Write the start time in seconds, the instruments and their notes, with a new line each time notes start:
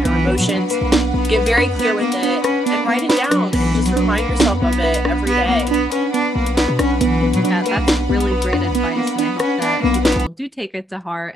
0.05 808-style bass B1, cello E3, synth pluck B3, analog synth pad D4 B4 F#5 B5, closed hi-hat
0.27 synth pluck B3
0.38 808-style bass B2, cello F#3, closed hi-hat
0.48 cello F#3, synth pluck D4, closed hi-hat
0.70 cello A#3, synth pluck B4, closed hi-hat
0.81 808-style bass B1
0.92 synth pluck B3, snare, closed hi-hat
1.14 808-style bass B1, synth pluck B3, cello B3
1.25 closed hi-hat
1.36 synth pluck B4
1.46 closed hi-hat
1.57 808-style bass F#2, synth pluck D4, cross-stick
1.74 808-style bass B1
1.78 cello B3, synth pluck B3, closed hi-hat
2.01 cello A#3, synth pluck B3
2.12 closed hi-hat
2.23 cello B3, synth pluck D4, closed hi-hat
2.44 cello C#4, synth pluck B4, cross-stick, closed hi-hat
2.66 synth pluck B3, cello D4, closed hi-hat
2.87 cello A#3, synth pluck B3
2.99 closed hi-hat
3.09 cello B3, synth pluck B4, snare, closed hi-hat
3.17 closed hi-hat
3.24 closed hi-hat
3.31 cello F#3, synth pluck D4, cross-stick, closed hi-hat
3.53 808-style bass B1, cello E3, synth pluck B3, analog synth pad D4 B4 F#5 B5, closed hi-hat, crash
3.75 synth pluck B3
3.85 cello F#3, closed hi-hat
3.96 cello F#3, synth pluck D4, closed hi-hat
4.18 cello A#3, synth pluck B4, closed hi-hat
4.29 808-style bass B1
4.40 synth pluck B3, snare, closed hi-hat
4.51 808-style bass F#2
4.61 808-style bass B1, cello B3, synth pluck B3
4.73 closed hi-hat
4.83 synth pluck B4
4.94 closed hi-hat
5.05 synth pluck D4, cross-stick
5.26 synth pluck B3, cello B3, closed hi-hat
5.48 cello A#3, synth pluck B3
5.59 closed hi-hat
5.67 cello B3, closed hi-hat
5.71 synth pluck D4, closed hi-hat
5.92 cello C#4, synth pluck B4, closed hi-hat
6.13 synth pluck B3, cello D4, closed hi-hat
6.35 808-style bass B1, cello A#3, synth pluck B3
6.46 closed hi-hat
6.57 cello B3, synth pluck B4, snare, closed hi-hat
6.68 808-style bass B2
6.79 808-style bass B1, cello C#4, synth pluck D4, cross-stick, closed hi-hat
7.01 808-style bass B1, cello E3, synth pluck B3, closed hi-hat
7.23 synth pluck B3
7.33 808-style bass B2, cello F#3, closed hi-hat
7.44 cello F#3, synth pluck D4, closed hi-hat
7.66 cello A#3, synth pluck B4, closed hi-hat
7.77 808-style bass B1
7.88 synth pluck B3, snare, closed hi-hat
8.09 808-style bass B1, synth pluck B3, cello B3
8.20 closed hi-hat
8.31 synth pluck B4
8.42 closed hi-hat
8.53 808-style bass F#2, synth pluck D4, cross-stick
8.69 808-style bass B1
8.74 cello B3, synth pluck B3, closed hi-hat
8.97 cello A#3, synth pluck B3
9.07 closed hi-hat
9.18 cello B3, synth pluck D4, closed hi-hat
9.39 cello C#4, synth pluck B4, cross-stick, closed hi-hat
9.62 synth pluck B3, cello D4, closed hi-hat
9.83 808-style bass B1, cello A#3, synth pluck B3
9.94 closed hi-hat
10.05 808-style bass A#1, cello B3, synth pluck B4, snare, closed hi-hat
10.12 808-style bass B1, closed hi-hat
10.20 closed hi-hat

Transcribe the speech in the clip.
their emotions, get very clear with it, and write it down and just remind yourself of it every day. Yeah, that's really great advice. And I hope that people do take it to heart.